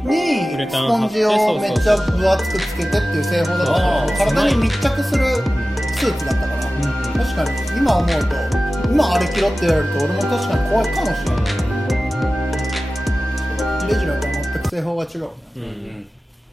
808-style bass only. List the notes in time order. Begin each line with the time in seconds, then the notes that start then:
1.76 G1
2.08 D2
2.50 F1
2.72 D2
2.93 G2
3.77 G1
4.19 F1
4.50 G2
4.62 G2
4.83 G2
5.14 C2
5.35 C3
5.46 C2
6.31 C2
6.94 B1
7.15 C2
7.89 G2
8.00 C2
8.21 C2
8.42 D2
8.52 G1
8.84 D2
9.26 F1
9.48 D2
9.69 G2
10.53 G1
10.95 F1
11.26 G2
11.38 G2
11.59 G2
11.90 C2
12.11 C3
12.22 C2
13.07 C2
13.70 B1
13.91 C2
14.65 G2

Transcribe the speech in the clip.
にスポンジをめっちゃ分厚くつけてっていう製法だったから体に密着するん。スーツだったからうんうん。確かに今思うと今あれ着ろって言われると俺も確かに怖いかもしれない、うん。そうだね。ベジラとは全く製法が違うね、